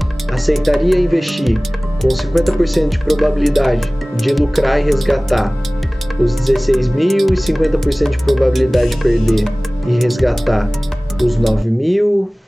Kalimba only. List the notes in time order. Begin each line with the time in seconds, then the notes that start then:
0.01 E3
0.37 D4
0.92 D3
1.28 G3
1.83 E3
2.19 D4
2.74 D3
3.10 G3
3.65 C3
4.01 D4
4.56 D3
4.92 G3
5.47 C3
5.83 D4
6.37 D3
6.74 G3
7.28 C3
7.64 D4
8.19 D3
8.92 D3
9.28 G3
9.83 C3
10.19 D4
10.74 D3
11.10 G3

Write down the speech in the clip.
aceitaria investir com 50% de probabilidade de lucrar e resgatar os 16 mil e 50% de probabilidade de perder e resgatar os 9 mil,